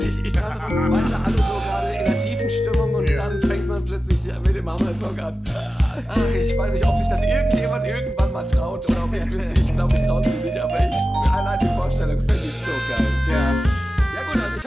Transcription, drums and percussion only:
0.01 closed hi-hat
0.34 kick, closed hi-hat, shaker
0.93 snare
1.05 snare
1.27 snare
1.37 kick, crash
1.71 shaker
2.05 snare, closed hi-hat
2.40 shaker
2.74 kick, closed hi-hat
3.07 kick, shaker
3.42 snare, closed hi-hat
3.76 shaker
4.10 kick, closed hi-hat
4.44 kick, shaker
4.78 snare, closed hi-hat
5.02 snare
5.13 shaker
5.46 closed hi-hat
5.80 kick, shaker
6.15 snare, closed hi-hat
6.49 shaker
6.83 kick, closed hi-hat
7.16 shaker
7.50 snare, closed hi-hat
7.85 shaker
8.19 kick, closed hi-hat
8.53 kick, shaker
8.87 snare, closed hi-hat
9.21 shaker
9.56 kick, closed hi-hat
9.89 kick, closed hi-hat, shaker
10.23 snare, closed hi-hat
10.59 shaker
10.79 kick
10.92 closed hi-hat
11.26 kick, shaker
11.61 snare, closed hi-hat
11.95 shaker
12.29 kick, crash
12.62 closed hi-hat, shaker
12.97 snare, closed hi-hat
13.32 shaker
13.64 kick, closed hi-hat
13.98 kick, closed hi-hat, shaker
14.33 snare, closed hi-hat

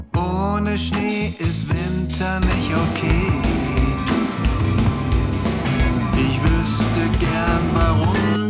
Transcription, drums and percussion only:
1.08 closed hi-hat
1.42 closed hi-hat
1.75 closed hi-hat
2.09 closed hi-hat
2.42 kick, snare, closed hi-hat
2.63 closed hi-hat
2.76 snare, closed hi-hat
2.97 closed hi-hat
3.10 kick, closed hi-hat
3.30 closed hi-hat
3.44 kick, snare, closed hi-hat
3.64 closed hi-hat
3.77 kick, closed hi-hat
3.98 closed hi-hat
4.11 snare, closed hi-hat
4.32 closed hi-hat
4.45 kick, closed hi-hat
4.65 closed hi-hat
4.78 kick, snare, closed hi-hat
4.99 closed hi-hat
5.12 kick, snare, closed hi-hat
5.32 snare, closed hi-hat
5.45 snare, closed hi-hat
5.66 snare, closed hi-hat
5.79 kick, closed hi-hat
6.00 closed hi-hat
6.13 kick, snare, closed hi-hat
6.33 closed hi-hat
6.47 kick, closed hi-hat
6.67 closed hi-hat
6.80 snare, closed hi-hat
7.00 closed hi-hat
7.13 kick, closed hi-hat
7.33 closed hi-hat
7.47 kick, snare, closed hi-hat
7.67 closed hi-hat
7.81 kick, closed hi-hat
8.02 closed hi-hat
8.15 snare, closed hi-hat

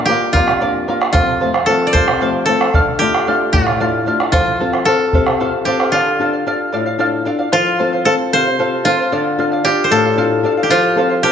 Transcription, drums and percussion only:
0.21 bombo rim
0.34 bombo low
0.48 bombo rim
0.75 bombo rim
0.88 bombo rim
1.02 bombo rim
1.14 bombo low
1.54 bombo rim
1.67 bombo rim
1.81 bombo rim
1.94 bombo low
2.08 bombo rim
2.61 bombo rim
2.74 bombo low
3.14 bombo rim
3.41 bombo rim
3.54 bombo low
3.67 bombo rim
4.20 bombo rim
4.33 bombo low
4.74 bombo rim
4.87 bombo rim
5.13 bombo low
5.27 bombo rim
5.80 bombo rim

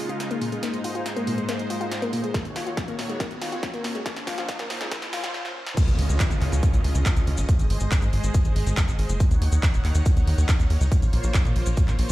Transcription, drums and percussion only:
0.09 closed hi-hat
0.20 snare, closed hi-hat
0.31 closed hi-hat
0.41 open hi-hat
0.52 closed hi-hat
0.63 snare, closed hi-hat
0.74 closed hi-hat
0.84 open hi-hat
0.95 closed hi-hat
1.06 snare, closed hi-hat
1.17 closed hi-hat
1.27 open hi-hat
1.38 closed hi-hat
1.49 snare, closed hi-hat
1.59 closed hi-hat
1.70 open hi-hat
1.81 closed hi-hat
1.92 snare, closed hi-hat
2.02 closed hi-hat
2.13 open hi-hat
2.24 closed hi-hat
2.34 kick, snare, closed hi-hat
2.45 closed hi-hat
2.56 snare, open hi-hat
2.67 closed hi-hat
2.77 kick, snare, closed hi-hat
2.88 closed hi-hat
2.99 snare, open hi-hat
3.09 closed hi-hat
3.20 kick, snare, closed hi-hat
3.31 closed hi-hat
3.42 snare, open hi-hat
3.52 closed hi-hat
3.63 kick, snare, closed hi-hat
3.74 closed hi-hat
3.84 snare, open hi-hat
3.95 closed hi-hat
4.06 kick, snare, closed hi-hat
4.16 snare, closed hi-hat
4.27 kick, snare, open hi-hat
4.38 snare, closed hi-hat
4.49 kick, snare, closed hi-hat
4.59 snare, closed hi-hat
4.70 snare, open hi-hat
4.81 snare, closed hi-hat
4.91 kick, snare, closed hi-hat
5.02 snare, closed hi-hat
5.13 snare, open hi-hat
5.24 snare, closed hi-hat
5.34 snare
5.45 snare
5.66 snare
5.77 kick, closed hi-hat, crash, maracas
5.88 closed hi-hat, maracas
5.99 open hi-hat
6.09 closed hi-hat, maracas
6.20 kick, clap, closed hi-hat, maracas
6.31 closed hi-hat, maracas
6.41 clap, open hi-hat
6.52 closed hi-hat, maracas
6.63 kick, closed hi-hat, maracas
6.74 closed hi-hat, maracas
6.84 open hi-hat
6.95 closed hi-hat, maracas
7.05 kick, clap, closed hi-hat, maracas
7.17 closed hi-hat, maracas
7.27 open hi-hat
7.37 closed hi-hat, maracas
7.49 kick, closed hi-hat, maracas
7.59 closed hi-hat, maracas
7.70 open hi-hat
7.80 closed hi-hat, maracas
7.92 kick, clap, closed hi-hat, maracas
8.02 closed hi-hat, maracas
8.13 open hi-hat
8.24 closed hi-hat, maracas
8.34 kick, closed hi-hat, maracas
8.45 closed hi-hat, maracas
8.56 open hi-hat
8.67 closed hi-hat, maracas
8.77 kick, clap, closed hi-hat, maracas
8.88 closed hi-hat, maracas
8.99 open hi-hat
9.09 closed hi-hat, maracas
9.20 kick, closed hi-hat, maracas
9.31 closed hi-hat, maracas
9.42 open hi-hat
9.52 closed hi-hat, maracas
9.63 kick, clap, closed hi-hat, maracas
9.74 closed hi-hat, maracas
9.85 clap, open hi-hat
9.95 closed hi-hat, maracas
10.06 kick, closed hi-hat, maracas
10.17 closed hi-hat, maracas
10.27 open hi-hat
10.38 closed hi-hat, maracas
10.48 kick, clap, closed hi-hat, maracas
10.60 closed hi-hat, maracas
10.70 open hi-hat
10.81 closed hi-hat, maracas
10.92 kick, closed hi-hat, maracas
11.02 closed hi-hat, maracas
11.13 open hi-hat
11.23 closed hi-hat, maracas
11.34 kick, clap, closed hi-hat, maracas
11.45 closed hi-hat, maracas
11.56 open hi-hat
11.66 closed hi-hat, maracas
11.77 kick, closed hi-hat, maracas
11.88 clap, closed hi-hat, maracas
11.99 open hi-hat

